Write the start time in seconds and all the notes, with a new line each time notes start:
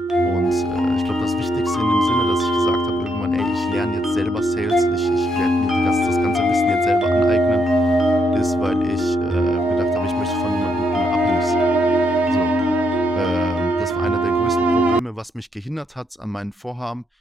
0.10 F2 F4 F5
0.43 G#5
0.76 C4 A#5
1.09 D#4
1.41 F4
1.67 C#6
1.74 D#4 C6
2.08 F4
2.40 F4 C6
3.06 C4
3.39 D#4 A#5
3.72 F4
4.04 D#4
4.37 F4
4.70 F2 F4 F5
5.03 G#5
5.36 C4
5.69 D#4 G5
6.02 F4
6.35 D#4 F5
6.69 F4
7.01 F2 F4 D#5
7.67 C4
8.00 D#4
8.33 F4
8.66 D#4
8.99 F4
9.30 F2 D#4 F4
9.56 F5
9.62 D#5
9.96 C4 G#5
10.29 D#4
10.61 F4
10.93 D#4 F5
11.27 F4
11.60 F4 D#5
12.27 C4
12.59 D#4
12.92 F4
13.25 D#4
13.57 F4
13.90 F2 F4
14.56 C4
14.83 G5
14.89 D#4 F5